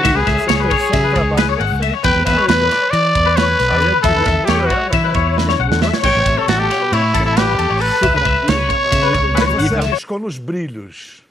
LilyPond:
<<
  \new Staff \with { instrumentName = "Clean electric guitar" } { \time 9/8 \key e \dorian \tempo 4. = 90 e''16 b'16 e''8 cis''16 b'16 cis''8 e''16 b'16 cis''8 b'16 cis''16 fis''8 e''16 cis''16 | g''8 e''16 cis''16 b'8 d''16 cis''16 d''8 b'16 b'16 cis''8 b'16 d''16 b'8 | e''16 b'16 e''8 cis''16 b'16 cis''8 e''16 b'16 cis''8 b'16 cis''16 fis''8 e''16 cis''16 | g''8 e''16 cis''16 a'8 cis''16 b'16 cis''8 a'16 a'16 b'8 a'16 cis''16 a'8 |
e''16 b'16 e''8 cis''16 b'16 cis''8 e''16 b'16 cis''8 b'16 cis''16 fis''8 e''16 cis''16 | }
  \new Staff \with { instrumentName = "Trumpet" } { \time 9/8 \key e \dorian fis'16 gis'8. gis'2. r8 | b'8 b'8 b'4 d''4 b'4. | a'4 g'8 fis'8 e'4. r4 | cis''8. a'16 fis'16 g'8. e'8. e'16 g'4 b'8~ |
b'16 b'8. cis''2. r8 | }
  \new Staff \with { instrumentName = "Fingered electric bass" } { \clef bass \time 9/8 \key e \dorian cis,16 cis,16 cis,16 r16 cis,8 r8 cis8 cis,4 gis,,16 cis,8 r16 | e,16 e,16 e,16 r16 e,8 r8 e8 e,4 b,,16 e,8 r16 | e,16 e,16 e,16 r16 e,8 r8 e8 e,4 b,,16 e,8 r16 | a,,16 a,,16 a,,16 r16 a,,8 r8 a,8 a,,4 e,16 a,,8 r16 |
cis,16 cis,16 cis,16 r16 cis,8 r8 cis8 cis,4 gis,,16 cis,8 r16 | }
  \new DrumStaff \with { instrumentName = "Drums" } \drummode { \time 9/8 <bd cymr>8 <bd cymr sn>8 <cymr sn>8 <bd cymr>8 <bd cymr sn>8 <bd cymr>8 <cymr sn>8 cymr8 cymr8 | <bd cymr>8 <bd cymr sn>8 <cymr sn>8 <cymr sn>8 cymr8 <bd cymr>8 <cymr sn>8 <cymr sn>8 cymr8 | <bd cymr>8 <bd cymr sn>8 <cymr sn>8 <bd cymr>8 <bd cymr>8 <bd cymr>8 sn16 sn8 sn16 sn16 sn16 | <cymc bd>8 <bd cymr>8 <cymr sn>8 <cymr sn>8 cymr8 <bd cymr>8 <cymr sn>8 cymr8 cymr8 |
<bd cymr>8 <bd cymr>8 <cymr sn>8 <bd cymr>8 <bd cymr>8 <bd cymr>8 <cymr sn>8 cymr8 <cymr sn>8 | }
>>